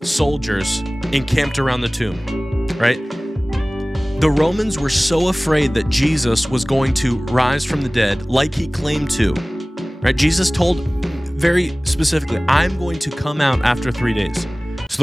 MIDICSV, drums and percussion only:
0, 0, Header, 1, 3, 480
1, 0, Start_track
1, 0, Tempo, 833333
1, 112, Time_signature, 4, 2, 24, 8
1, 8565, End_track
2, 0, Start_track
2, 0, Title_t, "Darbuka"
2, 8, Note_on_c, 9, 63, 39
2, 65, Note_off_c, 9, 63, 0
2, 108, Note_on_c, 9, 63, 50
2, 165, Note_off_c, 9, 63, 0
2, 252, Note_on_c, 9, 63, 22
2, 310, Note_off_c, 9, 63, 0
2, 349, Note_on_c, 9, 63, 78
2, 407, Note_off_c, 9, 63, 0
2, 494, Note_on_c, 9, 63, 37
2, 552, Note_off_c, 9, 63, 0
2, 583, Note_on_c, 9, 63, 51
2, 641, Note_off_c, 9, 63, 0
2, 731, Note_on_c, 9, 63, 27
2, 788, Note_off_c, 9, 63, 0
2, 832, Note_on_c, 9, 63, 96
2, 889, Note_off_c, 9, 63, 0
2, 969, Note_on_c, 9, 63, 37
2, 1027, Note_off_c, 9, 63, 0
2, 1069, Note_on_c, 9, 63, 46
2, 1127, Note_off_c, 9, 63, 0
2, 1215, Note_on_c, 9, 63, 25
2, 1272, Note_off_c, 9, 63, 0
2, 1310, Note_on_c, 9, 63, 81
2, 1368, Note_off_c, 9, 63, 0
2, 1457, Note_on_c, 9, 63, 36
2, 1515, Note_off_c, 9, 63, 0
2, 1557, Note_on_c, 9, 63, 44
2, 1614, Note_off_c, 9, 63, 0
2, 1690, Note_on_c, 9, 63, 26
2, 1747, Note_off_c, 9, 63, 0
2, 1788, Note_on_c, 9, 63, 106
2, 1845, Note_off_c, 9, 63, 0
2, 1931, Note_on_c, 9, 63, 36
2, 1989, Note_off_c, 9, 63, 0
2, 2034, Note_on_c, 9, 63, 45
2, 2091, Note_off_c, 9, 63, 0
2, 2183, Note_on_c, 9, 63, 27
2, 2241, Note_off_c, 9, 63, 0
2, 2275, Note_on_c, 9, 63, 82
2, 2332, Note_off_c, 9, 63, 0
2, 2423, Note_on_c, 9, 63, 39
2, 2481, Note_off_c, 9, 63, 0
2, 2515, Note_on_c, 9, 63, 46
2, 2573, Note_off_c, 9, 63, 0
2, 2655, Note_on_c, 9, 63, 25
2, 2713, Note_off_c, 9, 63, 0
2, 2752, Note_on_c, 9, 63, 89
2, 2810, Note_off_c, 9, 63, 0
2, 2894, Note_on_c, 9, 63, 44
2, 2952, Note_off_c, 9, 63, 0
2, 2995, Note_on_c, 9, 63, 50
2, 3052, Note_off_c, 9, 63, 0
2, 3132, Note_on_c, 9, 63, 26
2, 3190, Note_off_c, 9, 63, 0
2, 3232, Note_on_c, 9, 63, 80
2, 3290, Note_off_c, 9, 63, 0
2, 3377, Note_on_c, 9, 63, 39
2, 3434, Note_off_c, 9, 63, 0
2, 3472, Note_on_c, 9, 63, 49
2, 3529, Note_off_c, 9, 63, 0
2, 3619, Note_on_c, 9, 63, 24
2, 3677, Note_off_c, 9, 63, 0
2, 3715, Note_on_c, 9, 63, 91
2, 3773, Note_off_c, 9, 63, 0
2, 3855, Note_on_c, 9, 63, 38
2, 3912, Note_off_c, 9, 63, 0
2, 3957, Note_on_c, 9, 63, 49
2, 4015, Note_off_c, 9, 63, 0
2, 4094, Note_on_c, 9, 63, 27
2, 4152, Note_off_c, 9, 63, 0
2, 4191, Note_on_c, 9, 63, 88
2, 4248, Note_off_c, 9, 63, 0
2, 4335, Note_on_c, 9, 63, 34
2, 4392, Note_off_c, 9, 63, 0
2, 4435, Note_on_c, 9, 63, 44
2, 4492, Note_off_c, 9, 63, 0
2, 4577, Note_on_c, 9, 63, 27
2, 4634, Note_off_c, 9, 63, 0
2, 4671, Note_on_c, 9, 63, 80
2, 4729, Note_off_c, 9, 63, 0
2, 4813, Note_on_c, 9, 63, 35
2, 4871, Note_off_c, 9, 63, 0
2, 4921, Note_on_c, 9, 63, 46
2, 4979, Note_off_c, 9, 63, 0
2, 5057, Note_on_c, 9, 63, 23
2, 5115, Note_off_c, 9, 63, 0
2, 5158, Note_on_c, 9, 63, 79
2, 5216, Note_off_c, 9, 63, 0
2, 5307, Note_on_c, 9, 63, 36
2, 5365, Note_off_c, 9, 63, 0
2, 5401, Note_on_c, 9, 63, 51
2, 5459, Note_off_c, 9, 63, 0
2, 5532, Note_on_c, 9, 63, 24
2, 5590, Note_off_c, 9, 63, 0
2, 5629, Note_on_c, 9, 63, 76
2, 5686, Note_off_c, 9, 63, 0
2, 5772, Note_on_c, 9, 63, 35
2, 5830, Note_off_c, 9, 63, 0
2, 5871, Note_on_c, 9, 63, 49
2, 5929, Note_off_c, 9, 63, 0
2, 6014, Note_on_c, 9, 63, 24
2, 6071, Note_off_c, 9, 63, 0
2, 6112, Note_on_c, 9, 63, 80
2, 6170, Note_off_c, 9, 63, 0
2, 6259, Note_on_c, 9, 63, 33
2, 6317, Note_off_c, 9, 63, 0
2, 6357, Note_on_c, 9, 63, 42
2, 6414, Note_off_c, 9, 63, 0
2, 6497, Note_on_c, 9, 63, 25
2, 6554, Note_off_c, 9, 63, 0
2, 6600, Note_on_c, 9, 63, 75
2, 6657, Note_off_c, 9, 63, 0
2, 6740, Note_on_c, 9, 63, 33
2, 6798, Note_off_c, 9, 63, 0
2, 6845, Note_on_c, 9, 63, 47
2, 6903, Note_off_c, 9, 63, 0
2, 6982, Note_on_c, 9, 63, 21
2, 7040, Note_off_c, 9, 63, 0
2, 7083, Note_on_c, 9, 63, 83
2, 7141, Note_off_c, 9, 63, 0
2, 7219, Note_on_c, 9, 63, 37
2, 7276, Note_off_c, 9, 63, 0
2, 7318, Note_on_c, 9, 63, 46
2, 7376, Note_off_c, 9, 63, 0
2, 7459, Note_on_c, 9, 63, 22
2, 7516, Note_off_c, 9, 63, 0
2, 7560, Note_on_c, 9, 63, 91
2, 7617, Note_off_c, 9, 63, 0
2, 7695, Note_on_c, 9, 63, 35
2, 7753, Note_off_c, 9, 63, 0
2, 7799, Note_on_c, 9, 63, 48
2, 7857, Note_off_c, 9, 63, 0
2, 7931, Note_on_c, 9, 63, 24
2, 7989, Note_off_c, 9, 63, 0
2, 8038, Note_on_c, 9, 63, 69
2, 8095, Note_off_c, 9, 63, 0
2, 8173, Note_on_c, 9, 63, 33
2, 8230, Note_off_c, 9, 63, 0
2, 8269, Note_on_c, 9, 63, 43
2, 8326, Note_off_c, 9, 63, 0
2, 8413, Note_on_c, 9, 63, 25
2, 8471, Note_off_c, 9, 63, 0
2, 8515, Note_on_c, 9, 63, 79
2, 8565, Note_off_c, 9, 63, 0
2, 8565, End_track
3, 0, Start_track
3, 0, Title_t, "Drums"
3, 15, Note_on_c, 9, 38, 43
3, 72, Note_off_c, 9, 38, 0
3, 108, Note_on_c, 9, 42, 79
3, 109, Note_on_c, 9, 36, 98
3, 166, Note_off_c, 9, 36, 0
3, 166, Note_off_c, 9, 42, 0
3, 251, Note_on_c, 9, 42, 43
3, 308, Note_off_c, 9, 42, 0
3, 350, Note_on_c, 9, 42, 65
3, 407, Note_off_c, 9, 42, 0
3, 494, Note_on_c, 9, 42, 41
3, 552, Note_off_c, 9, 42, 0
3, 592, Note_on_c, 9, 42, 82
3, 597, Note_on_c, 9, 38, 107
3, 650, Note_off_c, 9, 42, 0
3, 655, Note_off_c, 9, 38, 0
3, 832, Note_on_c, 9, 42, 66
3, 890, Note_off_c, 9, 42, 0
3, 1071, Note_on_c, 9, 42, 81
3, 1129, Note_off_c, 9, 42, 0
3, 1219, Note_on_c, 9, 38, 36
3, 1276, Note_off_c, 9, 38, 0
3, 1312, Note_on_c, 9, 42, 64
3, 1369, Note_off_c, 9, 42, 0
3, 1452, Note_on_c, 9, 36, 85
3, 1510, Note_off_c, 9, 36, 0
3, 1549, Note_on_c, 9, 42, 80
3, 1554, Note_on_c, 9, 38, 107
3, 1607, Note_off_c, 9, 42, 0
3, 1612, Note_off_c, 9, 38, 0
3, 1693, Note_on_c, 9, 42, 43
3, 1751, Note_off_c, 9, 42, 0
3, 1793, Note_on_c, 9, 42, 63
3, 1798, Note_on_c, 9, 38, 36
3, 1851, Note_off_c, 9, 42, 0
3, 1856, Note_off_c, 9, 38, 0
3, 1934, Note_on_c, 9, 36, 86
3, 1992, Note_off_c, 9, 36, 0
3, 2033, Note_on_c, 9, 42, 83
3, 2034, Note_on_c, 9, 36, 102
3, 2091, Note_off_c, 9, 36, 0
3, 2091, Note_off_c, 9, 42, 0
3, 2274, Note_on_c, 9, 36, 92
3, 2275, Note_on_c, 9, 46, 78
3, 2331, Note_off_c, 9, 36, 0
3, 2332, Note_off_c, 9, 46, 0
3, 2414, Note_on_c, 9, 36, 88
3, 2472, Note_off_c, 9, 36, 0
3, 2514, Note_on_c, 9, 42, 85
3, 2519, Note_on_c, 9, 38, 107
3, 2572, Note_off_c, 9, 42, 0
3, 2577, Note_off_c, 9, 38, 0
3, 2755, Note_on_c, 9, 42, 63
3, 2812, Note_off_c, 9, 42, 0
3, 2898, Note_on_c, 9, 42, 43
3, 2956, Note_off_c, 9, 42, 0
3, 2996, Note_on_c, 9, 42, 81
3, 3054, Note_off_c, 9, 42, 0
3, 3143, Note_on_c, 9, 38, 36
3, 3200, Note_off_c, 9, 38, 0
3, 3236, Note_on_c, 9, 42, 61
3, 3293, Note_off_c, 9, 42, 0
3, 3375, Note_on_c, 9, 36, 86
3, 3432, Note_off_c, 9, 36, 0
3, 3473, Note_on_c, 9, 42, 86
3, 3478, Note_on_c, 9, 38, 112
3, 3530, Note_off_c, 9, 42, 0
3, 3535, Note_off_c, 9, 38, 0
3, 3712, Note_on_c, 9, 42, 66
3, 3770, Note_off_c, 9, 42, 0
3, 3859, Note_on_c, 9, 38, 40
3, 3917, Note_off_c, 9, 38, 0
3, 3953, Note_on_c, 9, 36, 104
3, 3954, Note_on_c, 9, 42, 80
3, 4011, Note_off_c, 9, 36, 0
3, 4012, Note_off_c, 9, 42, 0
3, 4094, Note_on_c, 9, 42, 42
3, 4152, Note_off_c, 9, 42, 0
3, 4192, Note_on_c, 9, 42, 63
3, 4250, Note_off_c, 9, 42, 0
3, 4333, Note_on_c, 9, 42, 40
3, 4391, Note_off_c, 9, 42, 0
3, 4432, Note_on_c, 9, 42, 83
3, 4438, Note_on_c, 9, 38, 105
3, 4490, Note_off_c, 9, 42, 0
3, 4495, Note_off_c, 9, 38, 0
3, 4672, Note_on_c, 9, 42, 66
3, 4729, Note_off_c, 9, 42, 0
3, 4910, Note_on_c, 9, 42, 85
3, 4968, Note_off_c, 9, 42, 0
3, 5058, Note_on_c, 9, 38, 38
3, 5115, Note_off_c, 9, 38, 0
3, 5151, Note_on_c, 9, 42, 60
3, 5209, Note_off_c, 9, 42, 0
3, 5293, Note_on_c, 9, 36, 88
3, 5351, Note_off_c, 9, 36, 0
3, 5389, Note_on_c, 9, 42, 80
3, 5395, Note_on_c, 9, 38, 115
3, 5447, Note_off_c, 9, 42, 0
3, 5452, Note_off_c, 9, 38, 0
3, 5531, Note_on_c, 9, 42, 44
3, 5588, Note_off_c, 9, 42, 0
3, 5633, Note_on_c, 9, 42, 65
3, 5638, Note_on_c, 9, 38, 40
3, 5690, Note_off_c, 9, 42, 0
3, 5696, Note_off_c, 9, 38, 0
3, 5774, Note_on_c, 9, 36, 89
3, 5831, Note_off_c, 9, 36, 0
3, 5872, Note_on_c, 9, 42, 79
3, 5873, Note_on_c, 9, 36, 97
3, 5929, Note_off_c, 9, 42, 0
3, 5930, Note_off_c, 9, 36, 0
3, 6113, Note_on_c, 9, 36, 83
3, 6113, Note_on_c, 9, 46, 76
3, 6171, Note_off_c, 9, 36, 0
3, 6171, Note_off_c, 9, 46, 0
3, 6254, Note_on_c, 9, 36, 83
3, 6312, Note_off_c, 9, 36, 0
3, 6351, Note_on_c, 9, 42, 83
3, 6357, Note_on_c, 9, 38, 113
3, 6409, Note_off_c, 9, 42, 0
3, 6414, Note_off_c, 9, 38, 0
3, 6594, Note_on_c, 9, 42, 65
3, 6651, Note_off_c, 9, 42, 0
3, 6734, Note_on_c, 9, 42, 42
3, 6791, Note_off_c, 9, 42, 0
3, 6834, Note_on_c, 9, 36, 95
3, 6834, Note_on_c, 9, 42, 75
3, 6892, Note_off_c, 9, 36, 0
3, 6892, Note_off_c, 9, 42, 0
3, 6977, Note_on_c, 9, 42, 35
3, 7035, Note_off_c, 9, 42, 0
3, 7074, Note_on_c, 9, 42, 57
3, 7131, Note_off_c, 9, 42, 0
3, 7215, Note_on_c, 9, 36, 92
3, 7215, Note_on_c, 9, 42, 72
3, 7272, Note_off_c, 9, 36, 0
3, 7272, Note_off_c, 9, 42, 0
3, 7313, Note_on_c, 9, 42, 36
3, 7371, Note_off_c, 9, 42, 0
3, 7454, Note_on_c, 9, 42, 62
3, 7511, Note_off_c, 9, 42, 0
3, 7552, Note_on_c, 9, 42, 65
3, 7610, Note_off_c, 9, 42, 0
3, 7700, Note_on_c, 9, 38, 38
3, 7757, Note_off_c, 9, 38, 0
3, 7793, Note_on_c, 9, 36, 109
3, 7793, Note_on_c, 9, 42, 77
3, 7850, Note_off_c, 9, 42, 0
3, 7851, Note_off_c, 9, 36, 0
3, 7933, Note_on_c, 9, 42, 43
3, 7990, Note_off_c, 9, 42, 0
3, 8032, Note_on_c, 9, 42, 66
3, 8090, Note_off_c, 9, 42, 0
3, 8174, Note_on_c, 9, 42, 38
3, 8231, Note_off_c, 9, 42, 0
3, 8270, Note_on_c, 9, 42, 85
3, 8275, Note_on_c, 9, 38, 115
3, 8327, Note_off_c, 9, 42, 0
3, 8333, Note_off_c, 9, 38, 0
3, 8512, Note_on_c, 9, 42, 68
3, 8565, Note_off_c, 9, 42, 0
3, 8565, End_track
0, 0, End_of_file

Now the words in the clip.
soldiers encamped around the tomb, right? The Romans were so afraid that Jesus was going to rise from the dead like he claimed to. Right? Jesus told very specifically, I'm going to come out after 3 days. So